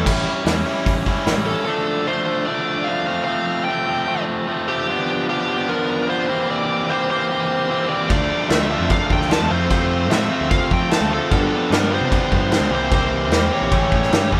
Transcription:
0.05 A1 E3 G3 C#4 E4, kick, crash
0.44 E2 G3 C#4 E4, snare, open hi-hat
0.66 E3 G3 C#4 E4
0.86 A1, kick, open hi-hat
1.05 E3 G3 C#4 E4, kick
1.25 A1 G3 C#4 E4, snare, open hi-hat
1.37 A1
1.46 C#4 E4 A4
1.65 F3 A3 D4 A4
2.07 F3 A3 D4 C5
2.26 F3 A3 D4
2.46 F3 A3 D4 D5
2.84 F3 A3 F5
2.88 D4
3.07 F3 A3 C4
3.24 F3 A3 C4 F5
3.65 F3 A3 G5
3.69 C4
3.87 F3 A3 C4
4.07 F3 A3 C4
4.47 F3 A3 C4
4.68 F3 A3 C4 G4
4.89 F3 B3 D4 F4
5.29 F3 B3 D4 F4 G4
5.49 F3 B3 D4 F4
5.69 F3 B3 D4 F4 A#4
6.08 F3 B3 D4 F4 C5
6.29 E3 A#3 C4 G4
6.48 E3 A#3 C4 G4 D5
6.89 E3 A#3 C4 G4 C5
7.10 E3 A#3 C4 G4 C5
7.30 E3 A#3 C4 G4
7.70 E3 A#3 C4 G4
7.89 E3 A#3 C4 G4 D5
8.09 D2 D3 F3 A3 D4 F4 D5, kick, crash
8.49 D2 D3 F3 A3 D4 F4 E5, snare, crash
8.70 D3 F3 A3 D4 F4
8.79 F2
8.90 D3 F3 A3 D4 F4 F5, kick, crash
9.10 D2 G5, kick
9.21 snare
9.30 D3 F3 A3 D4 F4 A5, snare, crash
9.40 E2
9.49 F2 C3 F3 A3 C4 F4 C5
9.69 F2 C3 F3 A3 C4 F4 C5, kick, crash
10.10 F2 A2 C3 F3 A3 C4 F4 E5, snare, crash
10.29 F2 C3 F3 A3 C4 F4
10.41 D2
10.50 F2 C3 F3 A3 C4 F4 F5, kick, crash
10.71 F3 G5, kick
10.90 F2 C3 F3 A3 C4 F4 A5, snare, crash
11.01 D2
11.10 F2 C3 F3 A3 C4 F4 A4
11.31 G2 D3 F3 G3 B3 D4 F4 G4 A4, kick, crash
11.70 G2 D3 F3 G3 B3 D4 F4 G4 A#4, snare, crash
11.90 G2 D3 F3 G3 B3 D4 F4 G4
11.94 C5
12.01 C3
12.10 G2 D3 F3 G3 B3 D4 F4 G4, kick, crash
12.32 G2, kick
12.51 G2 D3 F3 G3 B3 D4 F4 G4, snare, crash
12.61 D2
12.70 C2 C3 E3 G3 A#3 C4 E4 G4
12.75 C5
12.91 C3 E3 G3 A#3 C4 E4 G4 C5, kick, crash
13.30 E2 C3 E3 G3 A#3 C4 E4 G4, snare, crash
13.51 C3 E3 G3 A#3 C4 E4 G4 C#5
13.62 A#1
13.72 A1 A2 E3 G3 A3 C#4 G4, kick, crash
13.92 A2, kick
14.03 snare
14.12 G2 A2 E3 G3 A3 C#4 G4, snare, crash
14.32 E2 A2 E3 G3 A3 C#4 G4, kick

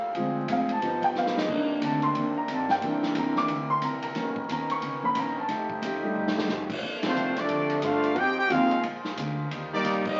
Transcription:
Already playing: C2 A#2 G3 F4 A4 F5
0.15 D2 D3 F3 G#3 C4 D4 F4 G#4, kick, ride
0.47 F1 D3 C4 F4 G#4 E5, kick, hi-hat pedal, ride
0.52 F5
0.69 A5, ride
0.81 G1 G2 F3 B3 D#4 G4, kick, ride
0.85 D#4
1.02 G5, kick, ride
1.15 B1 G2 F3 B3 D#4 F5, snare, hi-hat pedal
1.26 snare
1.36 D#5, snare
1.47 C2 C3 D#3 A#3 C4 D4 D#4 A#4 D5, kick, crash
1.81 D2 C3 D#3 A#3 D4 A5, kick, hi-hat pedal, ride
2.02 C6, ride
2.15 D#2 C3 D#3 A#3 D4, kick, ride
2.38 A#5
2.48 G2 C3 D#3 A#3 D4, kick, hi-hat pedal, ride
2.53 A5
2.69 G5, snare
2.81 C2 C3 E3 A#3 D4, kick, ride
3.03 snare
3.15 E2 C3 E3 A#3 D4 A#5, kick, hi-hat pedal, ride
3.36 E3 A#3 D4 D6, snare
3.48 D2 C3 E3 A#3 D4, kick, ride
3.70 C6
3.81 C2 C3 E3 A#3 D4 A#5, kick, hi-hat pedal, ride
4.02 A#5, ride
4.15 B1 B2 D#3 A#3 B3 C#4, kick, snare, ride
4.36 kick
4.49 D#2 B2 D#3 A#3 C#4 A#5, kick, hi-hat pedal, ride
4.70 C#6, ride
4.82 C#2 B2 D#3 A#3 C#4, kick, ride
5.03 D#3 A#3 C#4 B5
5.15 A#1 B2 D#3 A#3 C#4, kick, hi-hat pedal, ride
5.19 A#5
5.39 A5
5.48 F1 F3 A3 D#4 G4, kick, snare, ride
5.70 kick
5.82 A1 F3 A3 D#4 G4, kick, hi-hat pedal, ride
6.03 G3 A3 D#4, muted upright bass stroke
6.15 G1 F3 A3 D#4 G4
6.28 snare
6.38 snare
6.48 F1 F3 A3 D#4 G4, snare, hi-hat pedal
6.70 kick, crash
6.82 A#1 A#2 C3 A3 A#3 D4 A4 C5, kick
7.03 F3 A3 C4, snare, ride
7.07 A3 D4 F4 C5
7.15 C2 A#3 D4 A4, hi-hat pedal
7.19 C5
7.36 F3 A3 C4 D4 F4 A4 D5, snare, ride
7.49 D2 A#3 D4, kick, ride
7.53 A4 C5
7.70 ride
7.79 G2 A#3 D#5, kick, hi-hat pedal, ride
7.84 A3 D4 F4 A4 C5 F5
8.03 ride
8.16 F2 D#3 F3 G#3 C4 D#4 F4 G4 G#4 C5 G5, kick, ride
8.38 D#4 G4 G#4 C5 G5
8.49 D#2 F3 G#3 C4 D#4 F4 G#4 C5 F5, kick, hi-hat pedal, ride
8.71 ride
8.83 A#1 A#2 F3 G#3 A#3 D4 F4, kick, ride
9.04 snare
9.17 D2 A#2 G#3 D4 F4, kick, hi-hat pedal, ride
9.51 D#2 D#3 G3 A#3 D4 D#4, kick, ride
9.73 G3 A#3 D#4 G4 D5
9.84 C2 D#3 G3 A#3 D4, kick, hi-hat pedal, ride
10.05 G3 A#3 D#4 G4 D5 D#5, kick, crash

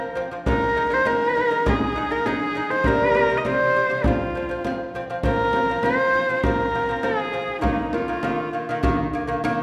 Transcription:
Already playing: C4 A#4
0.15 F3 C4, frame drum
0.31 F3 C4
0.46 G#3 D#4 A#4, frame drum
0.76 G#3 D#4
0.90 G#3 D#4 C5
1.05 G#3 D#4 A#4, frame drum
1.35 G#3 D#4, frame drum
1.51 G#3 D#4
1.66 G#3 D#4 G#4, frame drum
1.96 G#3 D#4, frame drum
2.11 G#3 D#4 A#4
2.26 G#3 D#4 G#4, frame drum
2.55 G#3 D#4, frame drum
2.70 G#3 D#4 C5
2.84 C3 G3 A#4, frame drum
3.15 C3 G3, frame drum
3.30 C3 G3
3.37 D#5
3.45 C3 G3 C5, frame drum
3.75 C3 G3, frame drum
3.90 C3 G3
4.04 F3 C4 F4, frame drum
4.35 F3 C4, frame drum
4.49 F3 C4
4.65 F3 C4, frame drum
4.94 F3 C4, frame drum
5.10 F3 C4
5.23 F3 C4 A#4, frame drum
5.53 F3 C4, frame drum
5.70 F3 C4
5.83 F3 C4 C5, frame drum
6.13 F3 C4, frame drum
6.29 F3 C4
6.37 C5
6.43 F3 C4 A#4, frame drum
6.75 F3 C4
6.88 F3 C4, frame drum
7.03 F3 C4 G#4, frame drum
7.33 F3 C4
7.48 frame drum
7.61 D#3 A#3 D#4, frame drum
7.93 D#3 A#3 F4, frame drum
8.08 D#3 A#3
8.23 D#3 A#3, frame drum
8.53 D#3 A#3
8.69 D#3 A#3
8.83 D#3 A#3, frame drum
9.13 D#3 A#3
9.27 D#3 A#3, frame drum
9.44 D#3 A#3, frame drum

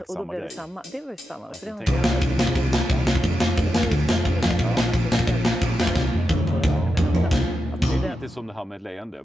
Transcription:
0.50 closed hi-hat
0.84 closed hi-hat
1.18 closed hi-hat
1.54 closed hi-hat
1.86 C2, kick, crash
2.04 C2, snare
2.21 C2, kick, crash
2.38 C2, snare
2.47 kick
2.55 C2, kick, crash
2.73 snare
2.90 C2, kick, crash
3.05 C2, snare
3.15 kick
3.24 F1, kick, crash
3.40 F1, snare
3.58 F1, kick, crash
3.75 F1, snare
3.83 kick
3.92 D2, kick, crash
4.09 F1, snare
4.25 F1, kick, crash
4.43 F2, snare
4.51 kick
4.59 A#1, kick, crash
4.77 A#1, snare
4.94 A#1, kick, crash
5.12 A#1, snare
5.19 kick
5.27 A#1, kick, crash
5.45 snare
5.62 A#1, kick, crash
5.79 F1, snare
5.87 kick
5.95 C2, kick, snare
6.14 F1
6.29 F1, kick, high tom
6.46 F1, high tom
6.64 D2, kick, mid tom
6.80 F1
6.97 F1, kick, floor tom
7.13 F2, floor tom
7.31 C2, kick, snare
7.82 C2, kick, crash

